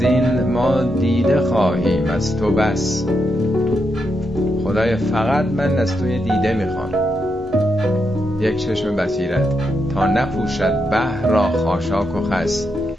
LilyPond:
<<
  \new Staff \with { instrumentName = "Felt piano" } { \time 3/4 \key fis \mixolydian \tempo 4 = 98 dis''4 cis''4 cis''4 | b'2 a'8. fis'16 | gis'4 fis'4 r4 | cis''4 fis''4 e''4 |
dis''8 b'2 r8 | cis''4 fis''4 e''4 | dis''8 b'2 r8 | }
  \new Staff \with { instrumentName = "Felt piano" } { \clef bass \time 3/4 \key fis \mixolydian <b,, fis,>8 fis8 <fis cis' fis'>8 fis,8 <fis cis' fis'>8 fis8 | d,8 a,8 <fis d' e'>8 fis8 <fis d' e'>8 a,8 | d,8 fis8 <fis d' e'>8 a,8 <fis d' e'>8 fis8 | fis,8 fis8 e'8 fis'8 ais'8 fis'8 |
gis,8 fis8 dis'8 fis'8 gis'8 fis'8 | cis,8 e8 e'8 gis8 gis'8 e'8 | e,8 e8 e'8 gis8 gis'8 e'8 | }
>>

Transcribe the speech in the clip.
این ما دیده خواهیم از تو بس. خدای فقط من از توی دیده می‌خوام. یک چشم بصیرت. تا نپوشد به را خاشاک و خس.